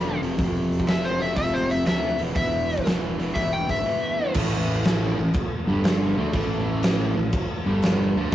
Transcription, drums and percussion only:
0.23 open hi-hat
0.39 kick, open hi-hat
0.72 open hi-hat
0.80 kick
0.87 snare, open hi-hat
1.21 open hi-hat
1.36 kick, open hi-hat
1.70 open hi-hat
1.86 snare, open hi-hat
2.18 open hi-hat
2.35 kick, open hi-hat
2.69 open hi-hat
2.78 kick
2.86 snare, open hi-hat
3.20 open hi-hat
3.36 kick, open hi-hat
3.69 kick, open hi-hat
4.34 kick, crash
4.84 snare, crash
5.34 kick, crash
5.84 snare, crash
6.33 kick, crash
6.83 snare, crash
7.32 kick, crash
7.82 snare, crash

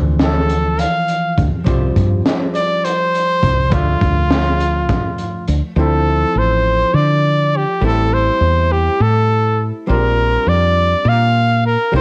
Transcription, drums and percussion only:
0.19 snare, closed hi-hat
0.49 closed hi-hat
0.79 closed hi-hat
1.08 closed hi-hat
1.38 kick, closed hi-hat
1.66 kick, closed hi-hat
1.96 kick, closed hi-hat
2.26 snare, closed hi-hat
2.55 closed hi-hat
2.85 closed hi-hat
3.14 closed hi-hat
3.43 kick, closed hi-hat
3.71 kick, closed hi-hat
4.01 kick, closed hi-hat
4.30 snare, closed hi-hat
4.60 closed hi-hat
4.89 kick, snare, closed hi-hat
5.18 closed hi-hat
5.48 closed hi-hat

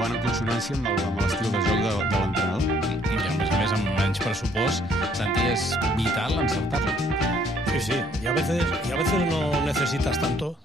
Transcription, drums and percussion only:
0.04 closed hi-hat, muted conga, shekere
0.27 kick, cross-stick, high conga, low agogo, shekere
0.50 cross-stick, closed hi-hat, low agogo, shekere
0.74 kick, muted conga, shekere
0.97 cross-stick, closed hi-hat, high conga, low agogo, shekere
1.20 kick, high conga, shekere
1.32 cross-stick, low agogo
1.43 closed hi-hat, muted conga, shekere
1.66 kick, cross-stick, muted conga, low agogo, shekere
1.89 closed hi-hat, muted conga, shekere
2.11 kick, cross-stick, high conga, low agogo, shekere
2.36 cross-stick, closed hi-hat, high conga, low agogo, shekere
2.59 kick, muted conga, low conga, shekere
2.82 cross-stick, closed hi-hat, low conga, low agogo, shekere
3.05 kick, high conga, shekere
3.17 cross-stick, high conga, low agogo
3.28 closed hi-hat, low conga, shekere
3.40 kick, low conga
3.51 kick, cross-stick, muted conga, low agogo, shekere
3.74 closed hi-hat, muted conga, shekere
3.96 kick, cross-stick, high conga, low agogo, shekere
4.19 cross-stick, closed hi-hat, low agogo, shekere
4.44 kick, muted conga, shekere
4.65 cross-stick, closed hi-hat, high conga, low agogo, shekere
4.90 kick, high conga, shekere
5.01 cross-stick, low agogo
5.14 closed hi-hat, muted conga, shekere
5.35 kick, cross-stick, muted conga, low agogo, shekere
5.60 closed hi-hat, muted conga
5.81 kick, cross-stick, high conga, low agogo, shekere
6.04 cross-stick, closed hi-hat, high conga, low agogo, shekere
6.28 kick, muted conga, low conga, shekere
6.51 cross-stick, closed hi-hat, low conga, low agogo, shekere
6.74 kick, high conga, shekere
6.86 cross-stick, low agogo
6.98 closed hi-hat, muted conga, shekere
7.10 kick
7.20 kick, cross-stick, muted conga, low agogo, shekere
7.45 closed hi-hat, muted conga, shekere
7.67 kick, cross-stick, high conga, low agogo, shekere
7.90 cross-stick, closed hi-hat, low agogo, shekere
8.14 kick, muted conga, shekere
8.37 cross-stick, closed hi-hat, high conga, low agogo, shekere
8.60 kick, high conga, shekere
8.71 cross-stick, low agogo
8.83 closed hi-hat, muted conga, shekere
9.05 kick, cross-stick, low agogo, shekere
9.30 closed hi-hat, muted conga, shekere
9.52 kick, cross-stick, high conga, low agogo, shekere
9.76 cross-stick, closed hi-hat, high conga, low agogo, shekere
10.00 kick, muted conga, low conga, shekere
10.21 cross-stick, closed hi-hat, low conga, low agogo, shekere

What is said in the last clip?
van en consonància amb amb l'estil de joc de, de l'entrenador. I a més a més, amb menys pressupost, Santi, és vital encertar-la. Sí, sí, y a veces y a veces no necesitas tanto.